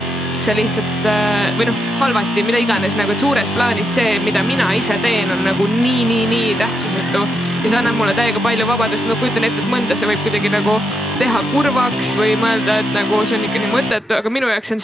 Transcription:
Already playing: F2 C3 F3
1.73 A#2 F3 A#3
2.76 G2 D3 G3
3.78 F2 C3 F3
4.05 F2 C3 F3
4.29 F2 C3 F3
4.54 F2 C3 F3
4.79 F2 C3 F3
5.05 F2 C3 F3
5.31 F2 C3 F3
5.56 F2 C3 F3
5.82 F2 C3 F3
6.08 F2 C3 F3
6.32 F2 C3 F3
6.58 F2 C3 F3
6.83 F2 C3 F3
7.09 F2 C3 F3
7.34 F2 C3 F3
7.60 F2 C3 F3
7.85 G2 D3 G3
8.10 G2 D3 G3
8.35 G2 D3 G3
8.61 G2 D3 G3
8.87 G2 D3 G3
9.12 G2 D3 G3
9.38 G2 D3 G3
9.63 G2 D3 G3
9.89 G2 D3 G3
10.14 G2 D3 G3
10.40 G2 D3 G3
10.64 G2 D3 G3
10.90 G2 D3 G3
11.15 G2 D3 G3
11.41 G2 D3 G3
11.66 G2 D3 G3
11.91 C3 G3 C4 E4
12.16 G3 C4 E4
12.42 C3 G3 C4 E4
12.69 G3 C4 E4
13.20 G3 C4 E4
13.45 C3 G3 C4 E4

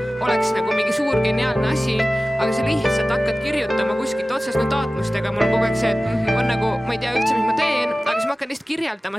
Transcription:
Already playing: B1 B2 A3 G4 B4
0.27 A3 G4 A4 D5
0.71 D5
1.13 B1 A3 G4 A4
1.55 C2 C3 A3 G4 C5
2.00 E5
2.41 A3 G4 C5
2.63 A1
2.84 C2 A3 G4 B4 D5
3.69 A3 G4 A4 C5
4.54 D2 A3 G4 C5
4.97 A1
5.40 B1 B2 A3 E4 D5 E5
5.83 A3 E4 D5
6.06 A1
6.27 B1 A3 E4 D5 G5
7.14 A3 E4 A4 A5
7.62 D5
8.06 E5

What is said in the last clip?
oleks nagu mingi suur geniaalne asi, aga sa lihtsalt hakkad kirjutama kuskilt otsast, no taotlustega mul on kogu aeg see, et mm -hmm. on nagu, ma ei tea üldse, mis ma teen, aga siis ma hakkan lihtsalt kirjeldama